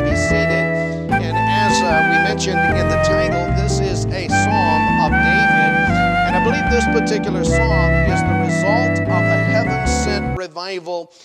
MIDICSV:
0, 0, Header, 1, 5, 480
1, 0, Start_track
1, 0, Key_signature, 1, "major"
1, 0, Tempo, 397878
1, 1320, Time_signature, 4, 2, 24, 8
1, 12507, End_track
2, 0, Start_track
2, 0, Title_t, "Flute"
2, 0, Program_c, 0, 73
2, 0, Note_on_c, 0, 74, 90
2, 137, Note_on_c, 0, 76, 90
2, 155, Note_off_c, 0, 74, 0
2, 1089, Note_off_c, 0, 76, 0
2, 1343, Note_on_c, 0, 79, 103
2, 1415, Note_off_c, 0, 79, 0
2, 1589, Note_on_c, 0, 81, 102
2, 2313, Note_on_c, 0, 79, 107
2, 2331, Note_off_c, 0, 81, 0
2, 2777, Note_off_c, 0, 79, 0
2, 3044, Note_on_c, 0, 79, 87
2, 3279, Note_on_c, 0, 75, 100
2, 3298, Note_off_c, 0, 79, 0
2, 4004, Note_on_c, 0, 77, 78
2, 4022, Note_off_c, 0, 75, 0
2, 4617, Note_off_c, 0, 77, 0
2, 5194, Note_on_c, 0, 79, 100
2, 5445, Note_on_c, 0, 81, 100
2, 5463, Note_off_c, 0, 79, 0
2, 6144, Note_off_c, 0, 81, 0
2, 6160, Note_on_c, 0, 79, 113
2, 7118, Note_on_c, 0, 77, 104
2, 7136, Note_off_c, 0, 79, 0
2, 7600, Note_on_c, 0, 81, 90
2, 7618, Note_off_c, 0, 77, 0
2, 7843, Note_on_c, 0, 79, 91
2, 7861, Note_off_c, 0, 81, 0
2, 8782, Note_off_c, 0, 79, 0
2, 9045, Note_on_c, 0, 76, 92
2, 9248, Note_off_c, 0, 76, 0
2, 9280, Note_on_c, 0, 76, 87
2, 9764, Note_on_c, 0, 78, 82
2, 9782, Note_off_c, 0, 76, 0
2, 10240, Note_on_c, 0, 76, 85
2, 10259, Note_off_c, 0, 78, 0
2, 10940, Note_off_c, 0, 76, 0
2, 10953, Note_on_c, 0, 76, 89
2, 11667, Note_on_c, 0, 78, 80
2, 11685, Note_off_c, 0, 76, 0
2, 12507, Note_off_c, 0, 78, 0
2, 12507, End_track
3, 0, Start_track
3, 0, Title_t, "Nylon-string guitar"
3, 0, Program_c, 1, 24
3, 0, Note_on_c, 1, 47, 53
3, 0, Note_on_c, 1, 57, 52
3, 0, Note_on_c, 1, 62, 56
3, 0, Note_on_c, 1, 65, 59
3, 345, Note_off_c, 1, 47, 0
3, 347, Note_off_c, 1, 57, 0
3, 348, Note_off_c, 1, 62, 0
3, 349, Note_off_c, 1, 65, 0
3, 362, Note_on_c, 1, 52, 55
3, 365, Note_on_c, 1, 62, 54
3, 371, Note_on_c, 1, 68, 51
3, 372, Note_on_c, 1, 71, 58
3, 501, Note_off_c, 1, 62, 0
3, 506, Note_off_c, 1, 68, 0
3, 506, Note_off_c, 1, 71, 0
3, 595, Note_on_c, 1, 62, 60
3, 601, Note_on_c, 1, 68, 55
3, 604, Note_on_c, 1, 71, 61
3, 1281, Note_off_c, 1, 62, 0
3, 1281, Note_off_c, 1, 68, 0
3, 1284, Note_off_c, 1, 71, 0
3, 1298, Note_off_c, 1, 52, 0
3, 1321, Note_on_c, 1, 57, 57
3, 1328, Note_on_c, 1, 67, 51
3, 1331, Note_on_c, 1, 60, 50
3, 1333, Note_on_c, 1, 71, 64
3, 2006, Note_off_c, 1, 60, 0
3, 2007, Note_off_c, 1, 67, 0
3, 2008, Note_off_c, 1, 71, 0
3, 2045, Note_on_c, 1, 60, 54
3, 2051, Note_on_c, 1, 67, 69
3, 2054, Note_on_c, 1, 71, 71
3, 2259, Note_off_c, 1, 57, 0
3, 2288, Note_on_c, 1, 52, 55
3, 2725, Note_off_c, 1, 60, 0
3, 2729, Note_off_c, 1, 67, 0
3, 2729, Note_off_c, 1, 71, 0
3, 2753, Note_on_c, 1, 60, 56
3, 2763, Note_on_c, 1, 67, 49
3, 2767, Note_on_c, 1, 71, 56
3, 3067, Note_off_c, 1, 60, 0
3, 3072, Note_off_c, 1, 67, 0
3, 3073, Note_off_c, 1, 71, 0
3, 3221, Note_off_c, 1, 52, 0
3, 3239, Note_on_c, 1, 57, 47
3, 3241, Note_on_c, 1, 53, 53
3, 3241, Note_on_c, 1, 63, 50
3, 3250, Note_on_c, 1, 67, 54
3, 3549, Note_off_c, 1, 57, 0
3, 3552, Note_off_c, 1, 63, 0
3, 3554, Note_off_c, 1, 67, 0
3, 3725, Note_on_c, 1, 57, 57
3, 3730, Note_on_c, 1, 63, 54
3, 3737, Note_on_c, 1, 67, 56
3, 4178, Note_off_c, 1, 53, 0
3, 4201, Note_off_c, 1, 57, 0
3, 4203, Note_off_c, 1, 63, 0
3, 4205, Note_on_c, 1, 48, 54
3, 4207, Note_off_c, 1, 67, 0
3, 4448, Note_on_c, 1, 57, 50
3, 4457, Note_on_c, 1, 63, 56
3, 4463, Note_on_c, 1, 67, 61
3, 5129, Note_off_c, 1, 57, 0
3, 5131, Note_off_c, 1, 63, 0
3, 5131, Note_off_c, 1, 67, 0
3, 5140, Note_off_c, 1, 48, 0
3, 5169, Note_on_c, 1, 43, 56
3, 5174, Note_on_c, 1, 52, 49
3, 5179, Note_on_c, 1, 59, 47
3, 5182, Note_on_c, 1, 62, 55
3, 5851, Note_off_c, 1, 52, 0
3, 5852, Note_off_c, 1, 59, 0
3, 5854, Note_off_c, 1, 62, 0
3, 5889, Note_on_c, 1, 52, 57
3, 5898, Note_on_c, 1, 59, 61
3, 5898, Note_on_c, 1, 62, 62
3, 6102, Note_off_c, 1, 43, 0
3, 6130, Note_on_c, 1, 50, 58
3, 6568, Note_off_c, 1, 52, 0
3, 6571, Note_off_c, 1, 59, 0
3, 6572, Note_off_c, 1, 62, 0
3, 6606, Note_on_c, 1, 52, 50
3, 6612, Note_on_c, 1, 59, 59
3, 6621, Note_on_c, 1, 62, 57
3, 7046, Note_off_c, 1, 52, 0
3, 7049, Note_off_c, 1, 59, 0
3, 7054, Note_off_c, 1, 62, 0
3, 7062, Note_off_c, 1, 50, 0
3, 7089, Note_on_c, 1, 43, 51
3, 7094, Note_on_c, 1, 53, 56
3, 7098, Note_on_c, 1, 59, 53
3, 7102, Note_on_c, 1, 62, 58
3, 7398, Note_off_c, 1, 53, 0
3, 7399, Note_off_c, 1, 59, 0
3, 7402, Note_off_c, 1, 62, 0
3, 7569, Note_on_c, 1, 53, 58
3, 7572, Note_on_c, 1, 59, 49
3, 7580, Note_on_c, 1, 62, 51
3, 8021, Note_off_c, 1, 43, 0
3, 8044, Note_off_c, 1, 53, 0
3, 8044, Note_off_c, 1, 59, 0
3, 8046, Note_off_c, 1, 62, 0
3, 8048, Note_on_c, 1, 50, 55
3, 8284, Note_on_c, 1, 53, 52
3, 8289, Note_on_c, 1, 59, 59
3, 8292, Note_on_c, 1, 62, 69
3, 8725, Note_off_c, 1, 53, 0
3, 8725, Note_off_c, 1, 59, 0
3, 8728, Note_off_c, 1, 62, 0
3, 8769, Note_on_c, 1, 52, 62
3, 8774, Note_on_c, 1, 59, 65
3, 8778, Note_on_c, 1, 62, 61
3, 8981, Note_off_c, 1, 50, 0
3, 9011, Note_on_c, 1, 48, 52
3, 9686, Note_off_c, 1, 52, 0
3, 9689, Note_off_c, 1, 59, 0
3, 9690, Note_off_c, 1, 62, 0
3, 9739, Note_on_c, 1, 52, 64
3, 9745, Note_on_c, 1, 59, 65
3, 9751, Note_on_c, 1, 62, 67
3, 9941, Note_off_c, 1, 48, 0
3, 9973, Note_on_c, 1, 43, 59
3, 10411, Note_off_c, 1, 59, 0
3, 10412, Note_off_c, 1, 52, 0
3, 10417, Note_off_c, 1, 62, 0
3, 10458, Note_on_c, 1, 52, 58
3, 10463, Note_on_c, 1, 59, 53
3, 10466, Note_on_c, 1, 62, 64
3, 10890, Note_off_c, 1, 52, 0
3, 10893, Note_off_c, 1, 59, 0
3, 10893, Note_off_c, 1, 62, 0
3, 10902, Note_off_c, 1, 43, 0
3, 10938, Note_on_c, 1, 45, 57
3, 10939, Note_on_c, 1, 55, 49
3, 10943, Note_on_c, 1, 60, 57
3, 10948, Note_on_c, 1, 62, 61
3, 11370, Note_off_c, 1, 55, 0
3, 11372, Note_off_c, 1, 60, 0
3, 11373, Note_off_c, 1, 62, 0
3, 11422, Note_on_c, 1, 55, 50
3, 11429, Note_on_c, 1, 62, 57
3, 11430, Note_on_c, 1, 60, 58
3, 11733, Note_off_c, 1, 55, 0
3, 11735, Note_off_c, 1, 60, 0
3, 11736, Note_off_c, 1, 62, 0
3, 11865, Note_off_c, 1, 45, 0
3, 11895, Note_on_c, 1, 50, 53
3, 11901, Note_on_c, 1, 60, 52
3, 11902, Note_on_c, 1, 66, 60
3, 11908, Note_on_c, 1, 71, 61
3, 12090, Note_off_c, 1, 60, 0
3, 12092, Note_off_c, 1, 66, 0
3, 12094, Note_off_c, 1, 71, 0
3, 12137, Note_on_c, 1, 60, 64
3, 12143, Note_on_c, 1, 66, 62
3, 12148, Note_on_c, 1, 71, 61
3, 12507, Note_off_c, 1, 50, 0
3, 12507, Note_off_c, 1, 60, 0
3, 12507, Note_off_c, 1, 66, 0
3, 12507, Note_off_c, 1, 71, 0
3, 12507, End_track
4, 0, Start_track
4, 0, Title_t, "Cello"
4, 0, Program_c, 2, 42
4, 0, Note_on_c, 2, 50, 82
4, 125, Note_on_c, 2, 52, 83
4, 143, Note_off_c, 2, 50, 0
4, 1083, Note_off_c, 2, 52, 0
4, 1339, Note_on_c, 2, 55, 85
4, 1443, Note_off_c, 2, 55, 0
4, 1580, Note_on_c, 2, 57, 91
4, 2285, Note_on_c, 2, 55, 81
4, 2303, Note_off_c, 2, 57, 0
4, 2764, Note_off_c, 2, 55, 0
4, 3004, Note_on_c, 2, 55, 71
4, 3241, Note_on_c, 2, 51, 84
4, 3259, Note_off_c, 2, 55, 0
4, 3974, Note_on_c, 2, 53, 69
4, 3992, Note_off_c, 2, 51, 0
4, 4603, Note_off_c, 2, 53, 0
4, 5168, Note_on_c, 2, 55, 79
4, 5413, Note_on_c, 2, 57, 88
4, 5432, Note_off_c, 2, 55, 0
4, 6128, Note_off_c, 2, 57, 0
4, 6147, Note_on_c, 2, 55, 88
4, 7097, Note_on_c, 2, 53, 76
4, 7116, Note_off_c, 2, 55, 0
4, 7586, Note_on_c, 2, 57, 82
4, 7604, Note_off_c, 2, 53, 0
4, 7815, Note_on_c, 2, 55, 79
4, 7833, Note_off_c, 2, 57, 0
4, 8768, Note_off_c, 2, 55, 0
4, 9027, Note_on_c, 2, 52, 81
4, 9238, Note_off_c, 2, 52, 0
4, 9262, Note_on_c, 2, 52, 77
4, 9737, Note_on_c, 2, 54, 74
4, 9755, Note_off_c, 2, 52, 0
4, 10214, Note_on_c, 2, 52, 76
4, 10232, Note_off_c, 2, 54, 0
4, 10915, Note_off_c, 2, 52, 0
4, 10923, Note_on_c, 2, 52, 78
4, 11651, Note_on_c, 2, 54, 69
4, 11669, Note_off_c, 2, 52, 0
4, 12507, Note_off_c, 2, 54, 0
4, 12507, End_track
5, 0, Start_track
5, 0, Title_t, "Upright bass"
5, 0, Program_c, 3, 32
5, 116, Note_on_c, 3, 41, 82
5, 340, Note_off_c, 3, 41, 0
5, 357, Note_on_c, 3, 40, 87
5, 1271, Note_off_c, 3, 40, 0
5, 1312, Note_on_c, 3, 33, 95
5, 1989, Note_off_c, 3, 33, 0
5, 2036, Note_on_c, 3, 40, 87
5, 2262, Note_off_c, 3, 40, 0
5, 2280, Note_on_c, 3, 40, 90
5, 3193, Note_off_c, 3, 40, 0
5, 3243, Note_on_c, 3, 29, 91
5, 3915, Note_off_c, 3, 29, 0
5, 3961, Note_on_c, 3, 36, 78
5, 4185, Note_off_c, 3, 36, 0
5, 4198, Note_on_c, 3, 36, 92
5, 4647, Note_off_c, 3, 36, 0
5, 4682, Note_on_c, 3, 33, 74
5, 4898, Note_off_c, 3, 33, 0
5, 4923, Note_on_c, 3, 31, 74
5, 5139, Note_off_c, 3, 31, 0
5, 5168, Note_on_c, 3, 31, 82
5, 5837, Note_off_c, 3, 31, 0
5, 5885, Note_on_c, 3, 38, 83
5, 6107, Note_off_c, 3, 38, 0
5, 6122, Note_on_c, 3, 38, 93
5, 7034, Note_off_c, 3, 38, 0
5, 7081, Note_on_c, 3, 31, 95
5, 7753, Note_off_c, 3, 31, 0
5, 7805, Note_on_c, 3, 38, 86
5, 8027, Note_off_c, 3, 38, 0
5, 8042, Note_on_c, 3, 38, 99
5, 8953, Note_off_c, 3, 38, 0
5, 9005, Note_on_c, 3, 36, 99
5, 9674, Note_off_c, 3, 36, 0
5, 9722, Note_on_c, 3, 43, 84
5, 9945, Note_off_c, 3, 43, 0
5, 9961, Note_on_c, 3, 43, 93
5, 10871, Note_off_c, 3, 43, 0
5, 10920, Note_on_c, 3, 33, 85
5, 11590, Note_off_c, 3, 33, 0
5, 11635, Note_on_c, 3, 36, 79
5, 11860, Note_off_c, 3, 36, 0
5, 11878, Note_on_c, 3, 38, 91
5, 12324, Note_off_c, 3, 38, 0
5, 12353, Note_on_c, 3, 36, 72
5, 12507, Note_off_c, 3, 36, 0
5, 12507, End_track
0, 0, End_of_file